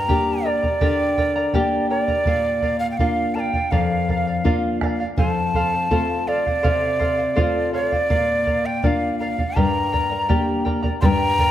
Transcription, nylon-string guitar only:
0.08 A#3 D4 G4
0.81 D3
1.54 A#3 D4 G4
2.27 A#2
2.99 A#3 D4 F4
3.72 F2
4.44 A#3 D4 F4
5.18 F2
5.91 A3 C4 F4
6.64 C3
7.36 A3 C4 F4
8.10 A#2
8.84 A#3 D4 F4
9.57 G2
10.29 A#3 D4 G4
11.03 G2

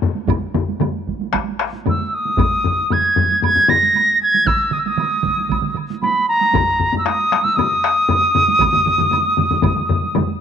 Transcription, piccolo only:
1.89 E6
2.06 E6
2.14 D#6
2.93 G#6
3.43 G#6
3.70 A#6
4.23 G#6
4.47 E6
4.73 D#6
4.79 E6
4.87 D#6
6.02 B5
6.29 A#5
6.98 E6
7.05 D#6
7.44 E6
7.56 D#6

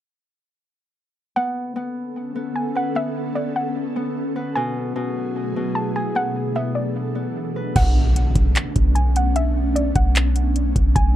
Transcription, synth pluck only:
1.36 F#5
2.56 G#5
2.77 F#5
2.96 E5
3.35 D5
3.56 F#5
4.55 G#5
5.75 A5
5.96 G#5
6.16 F#5
6.56 E5
6.75 D5
7.76 F#5
8.95 G#5
9.16 F#5
9.36 E5
9.76 D5
9.96 F#5
10.96 G#5

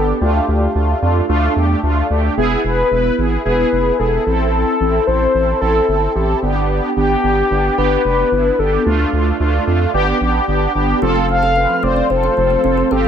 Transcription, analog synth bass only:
Already playing: G1
0.21 D2
0.48 D2
0.75 D2
1.02 F2
1.29 D2
1.56 E2
1.83 D2
2.10 D2
2.37 E1
2.64 E1
2.91 E1
3.18 G#1
3.45 E1
3.72 F1
4.00 E1
4.27 A1
4.80 A1
5.08 A1
5.35 A1
5.62 A1
5.88 G1
6.15 A1
6.42 G1
6.97 G1
7.24 G1
7.51 G1
7.78 G1
8.05 F1
8.32 G1
8.59 G1
8.86 D2
9.13 D2
9.40 D2
9.67 F2
9.94 G1
10.21 A1
10.48 G1
10.75 G1
11.02 F1
11.83 F1
12.10 F1
12.37 F1
12.64 F1
12.91 G1

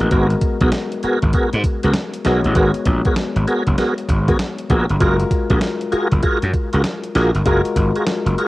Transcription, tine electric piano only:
Already playing: G#3 B3 F#4 A#4
2.25 G#3 B3 F#4 C#5
4.99 G#3 F4 F#4 G#4
5.09 A#4
7.45 G#3 F4 F#4 A#4

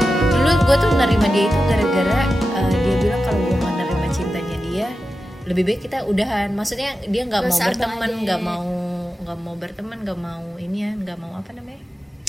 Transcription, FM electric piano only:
Already playing: D#3 F3 C#4 D#4 A#4 B4
0.21 F3 C#4 D#4 B4
0.91 F#3 B3 C#4 A#4
1.81 F#3 B3 C#4 A#4
2.61 F#3 B3 C#4 A#4
3.31 F#3 B3 D#4 A#4
4.21 F#3 B3 D#4 A#4
5.01 F#3 B3 D#4 C#5
5.71 F#3 B3 C#4 A4
5.78 A#4
6.61 F#3 B3 C#4 A#4
7.41 F#3 B3 C#4 A#4

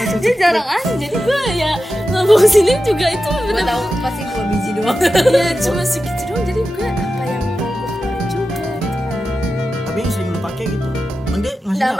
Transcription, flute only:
0.07 E5
0.85 E5
1.14 E5
1.76 C5
1.91 E5
2.38 G5
3.13 A5
3.60 A#5
4.14 A5
4.22 G5
4.83 F5
5.44 E5
5.58 D5
6.05 F5
6.81 G5
7.27 A5
7.60 A#5
8.02 G5
8.50 F5
8.82 G5
9.11 E5
9.26 E5

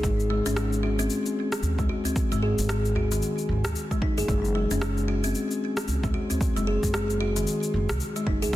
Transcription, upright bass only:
0.03 G#1
0.46 G#1
1.63 D#2
1.79 C#2
2.32 G#1
2.58 G#1
3.49 G#1
3.65 D#2
4.18 F#1
4.28 F#1
4.71 F#1
5.88 C#2
6.03 A#1
6.57 F#1
6.83 F#1
7.74 F#1
7.89 C#2
8.27 F#1
8.43 C#2

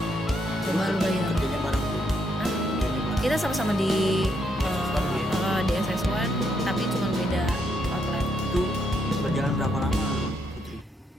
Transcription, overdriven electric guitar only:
Already playing: A2 E3 A3 C#4
0.10 A3 C#4 E4 A4
0.46 A3 C#4 E4 A4
0.63 A3 C#4 E4 A4
0.82 A3 C#4 E4 A4
0.99 A2 E3 A3 C#4 E4 A4
1.35 A3 C#4 E4 A4
1.71 G#2 D#3 G#3 C4 D#4 G#4
2.07 G#3 C4 D#4 G#4
2.26 G#3 C4 D#4 G#4
2.42 G#2 D#3 G#3 C4 D#4 G#4
2.80 G#3 C4 D#4 G#4
2.98 G#3 C4 D#4 G#4
3.33 G#3 C4 D#4 G#4
3.51 G#3 C4 D#4 G#4
3.70 G#3 C4 D#4 G#4
3.87 G#2 D#3 G#3 C4 D#4 G#4
4.24 G#3 C4 D#4 G#4
4.58 C#2 G#2 C#3 G#3 D#4
4.95 G#2 C#3 G#3 D#4
5.13 C#3 G#3 D#4
5.32 C#2 G#2 C#3 G#3 D#4
5.67 G#2 C#3 G#3 D#4
5.87 C#3 G#3 D#4
6.03 B2 F#3 B3 D#4 F#4 B4
6.21 B3 D#4 F#4 B4
6.39 B3 D#4 F#4 B4
6.58 B3 D#4 F#4 B4
6.76 B2 F#3 B3 D#4 F#4 B4
7.12 B3 D#4 F#4 B4
7.48 C#2 G#2 C#3
9.91 C#2 G#2
9.95 C#3

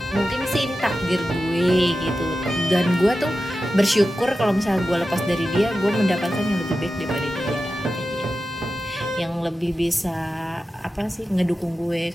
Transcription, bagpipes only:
Already playing: C5
0.11 D5
0.16 A#4
0.41 C5 D5
0.54 D5
0.80 C5 F5
0.91 A#4
1.31 A4
1.60 A#4
1.69 C5
2.43 F5
2.48 D#5
2.76 C5
2.83 A#4 D5
3.15 A4
3.25 A#4
3.50 A4 C5
3.63 A#4
3.92 C5
4.00 D5
4.21 D#5
4.78 A#4
5.03 D5
5.07 C5
5.15 D5
5.45 C5
5.56 A#4
5.72 C5
5.76 A#4
5.89 D5
5.93 C5
6.18 D5 F5
6.32 D#5
7.10 A#4
7.36 C5 D5
7.48 D5
7.86 C5
8.97 C5 D5

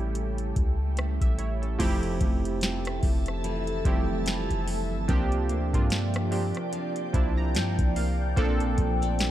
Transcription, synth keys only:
Already playing: G3 A3 C#4 E4 G4 A4
1.22 G4 E5
1.38 E4 C#5
1.62 C#4 A4
1.79 F3 A3 C4 E4 G4
3.85 F3 G3 C4 E4 G4
3.92 A3
5.08 F3 A#3 C4 D4 G4
5.73 F3 A#3 C4 D4 F4
6.31 F3 A#3 C4 D4 G4
7.13 F3 A#3 C4 D4 E4 A5
7.37 A#5
7.55 G5
7.96 F5
8.36 F3 A#3 C4 D4 A4

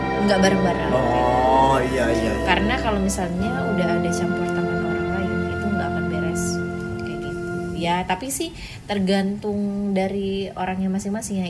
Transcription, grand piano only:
Already playing: C2
0.39 G2
0.90 A#3 C#4 E4
1.44 A#3
2.03 A#3 C#4 E4
2.71 G2
3.39 F2
3.46 F3
3.53 A3
3.60 C4
3.67 F4
3.74 C5

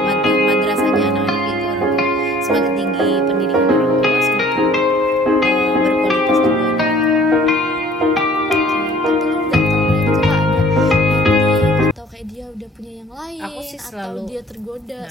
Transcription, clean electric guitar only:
Already playing: G#4
0.24 G#4
1.29 F4
1.99 F4
4.04 G#4
4.39 A#4
4.74 C5
5.43 G#4
6.10 G4
6.80 D#4
7.48 F4
8.17 G4
8.51 F4
9.54 G#4
10.23 A#4
10.91 G#4
11.26 G#4

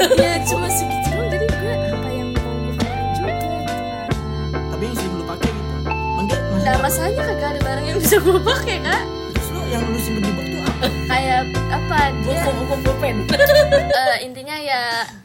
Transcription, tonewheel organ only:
Already playing: A3 B3 F4
4.11 C4 E4 F#4
9.37 G3 F#4 C5
9.80 E3 C4 F#4

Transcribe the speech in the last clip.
ya cuma segitu doang. Jadi gue apa yang mau gue keluarin juga gitu kan. Tapi yang sering lu pakai gitu, Bang dia ngasih Nah apa? masalahnya kagak ada barang yang bisa gue pakai kak. Terus lu yang lu simpen di box tuh apa? Kayak apa dia buku-buku pulpen eh, intinya ya